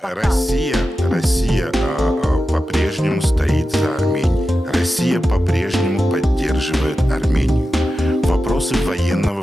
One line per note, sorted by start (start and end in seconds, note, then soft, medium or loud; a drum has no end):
0.24 0.34 F1 loud
0.24 0.41 C4 loud
0.24 0.41 F4 medium
0.24 0.41 A4 loud
0.24 kick loud
0.24 closed hi-hat medium
0.49 0.59 F1 medium
0.49 0.66 C4 medium
0.49 0.66 F4 medium
0.49 0.66 A4 medium
0.49 closed hi-hat medium
0.73 0.84 F1 loud
0.73 0.91 C4 medium
0.73 0.91 F4 medium
0.73 0.91 A4 medium
0.73 snare loud
0.73 closed hi-hat medium
0.98 1.09 F2 medium
0.98 1.16 C4 medium
0.98 1.16 F4 medium
0.98 1.16 G4 medium
0.98 closed hi-hat medium
1.11 mid tom medium
1.23 1.41 C4 medium
1.23 1.41 F4 medium
1.23 1.41 A4 medium
1.23 kick medium
1.23 closed hi-hat medium
1.36 1.47 F1 medium
1.48 1.59 F1 medium
1.48 1.66 C4 medium
1.48 1.66 F4 medium
1.48 1.66 A4 medium
1.48 closed hi-hat medium
1.48 mid tom medium
1.73 1.84 A1 medium
1.73 1.91 C4 loud
1.73 1.91 F4 medium
1.73 1.91 G4 loud
1.73 snare loud
1.73 closed hi-hat medium
1.98 2.09 A1 medium
1.98 2.16 C4 loud
1.98 2.16 F4 loud
1.98 2.16 A4 loud
1.98 closed hi-hat medium
2.23 2.34 D#2 loud
2.23 2.41 D#4 loud
2.23 2.41 G4 loud
2.23 2.41 A#4 loud
2.23 kick loud
2.23 closed hi-hat medium
2.48 2.59 D#2 loud
2.48 2.66 D#4 medium
2.48 2.66 G4 medium
2.48 2.66 A#4 medium
2.48 closed hi-hat medium
2.73 2.84 D#2 loud
2.73 2.91 D#4 medium
2.73 2.91 G4 medium
2.73 2.91 A#4 medium
2.73 snare loud
2.73 closed hi-hat medium
2.98 3.09 D#3 medium
2.98 3.16 D#4 medium
2.98 3.16 G4 medium
2.98 3.16 C5 medium
2.98 closed hi-hat medium
3.11 mid tom medium
3.23 3.41 D#4 medium
3.23 3.41 G4 medium
3.23 3.41 A#4 medium
3.23 kick medium
3.23 closed hi-hat medium
3.36 3.47 D#2 loud
3.48 3.59 D#2 loud
3.48 3.66 D#4 medium
3.48 3.66 G4 medium
3.48 3.66 A#4 medium
3.48 closed hi-hat medium
3.48 mid tom medium
3.73 3.84 G2 medium
3.73 3.91 D#4 loud
3.73 3.91 G4 loud
3.73 3.91 A#4 loud
3.73 snare loud
3.73 closed hi-hat medium
3.98 4.09 G2 medium
3.98 4.16 D#4 loud
3.98 4.16 G4 loud
3.98 4.16 A#4 loud
3.98 closed hi-hat medium
4.24 4.34 F2 loud
4.24 4.41 C4 loud
4.24 4.41 F4 loud
4.24 4.41 A4 loud
4.24 kick loud
4.24 closed hi-hat medium
4.49 4.59 F2 loud
4.49 4.66 C4 medium
4.49 4.66 F4 medium
4.49 4.66 C5 medium
4.49 closed hi-hat medium
4.74 4.84 F2 loud
4.74 4.91 C4 medium
4.74 4.91 F4 medium
4.74 4.91 A4 medium
4.74 snare loud
4.74 closed hi-hat medium
4.98 5.09 F3 medium
4.98 5.16 C4 medium
4.98 5.16 F4 medium
4.98 5.16 A4 medium
4.98 closed hi-hat medium
5.11 mid tom medium
5.23 5.41 C4 medium
5.23 5.41 F4 medium
5.23 5.41 A4 medium
5.23 kick medium
5.23 closed hi-hat medium
5.36 5.47 F2 medium
5.48 5.59 F2 loud
5.48 5.66 C4 medium
5.48 5.66 F4 medium
5.48 5.66 A4 medium
5.48 closed hi-hat medium
5.48 mid tom medium
5.73 5.84 G2 medium
5.73 5.91 C4 loud
5.73 5.91 F4 loud
5.73 5.91 A4 loud
5.73 snare loud
5.73 closed hi-hat medium
5.98 6.09 G2 medium
5.98 6.16 C4 loud
5.98 6.16 F4 medium
5.98 6.16 A4 loud
5.98 closed hi-hat medium
6.24 6.34 C2 loud
6.24 6.41 C4 loud
6.24 6.41 D#4 medium
6.24 6.41 G4 loud
6.24 kick loud
6.24 closed hi-hat medium
6.48 6.59 C2 loud
6.48 6.66 C4 medium
6.48 6.66 D#4 medium
6.48 6.66 G4 medium
6.48 closed hi-hat medium
6.73 6.84 C2 medium
6.73 6.91 C4 medium
6.73 6.91 D#4 medium
6.73 6.91 G4 medium
6.73 snare loud
6.73 closed hi-hat medium
6.98 7.09 C3 loud
6.98 7.16 C4 medium
6.98 7.16 D#4 medium
6.98 7.16 G4 medium
6.98 kick medium
6.98 closed hi-hat medium
7.23 7.41 C4 medium
7.23 7.41 D#4 medium
7.23 7.41 G4 medium
7.23 kick medium
7.23 closed hi-hat medium
7.36 7.47 C2 medium
7.36 mid tom medium
7.48 7.59 C2 loud
7.48 7.66 C4 medium
7.48 7.66 D#4 medium
7.48 7.66 G4 medium
7.48 closed hi-hat medium
7.48 mid tom medium
7.73 7.84 D#2 medium
7.73 7.91 C4 loud
7.73 7.91 D#4 medium
7.73 7.91 G4 loud
7.73 snare loud
7.73 closed hi-hat medium
7.99 8.09 D#2 loud
7.99 8.16 C4 loud
7.99 8.16 D#4 loud
7.99 8.16 G4 loud
7.99 closed hi-hat medium
8.23 8.34 F1 loud
8.23 8.41 C4 loud
8.23 8.41 F4 loud
8.23 8.41 A4 loud
8.23 kick loud
8.23 closed hi-hat medium
8.49 8.59 F1 medium
8.49 8.66 C4 medium
8.49 8.66 F4 medium
8.49 8.66 A4 medium
8.49 closed hi-hat medium
8.73 8.84 F1 loud
8.73 8.91 C4 medium
8.73 8.91 F4 medium
8.73 8.91 A4 medium
8.73 snare loud
8.73 closed hi-hat medium
8.98 9.09 F2 medium
8.98 9.16 C4 medium
8.98 9.16 F4 medium
8.98 9.16 C5 medium
8.98 closed hi-hat medium
9.11 mid tom medium
9.23 9.28 C4 medium
9.23 9.28 F4 medium
9.23 9.28 A4 medium
9.23 kick medium
9.23 closed hi-hat medium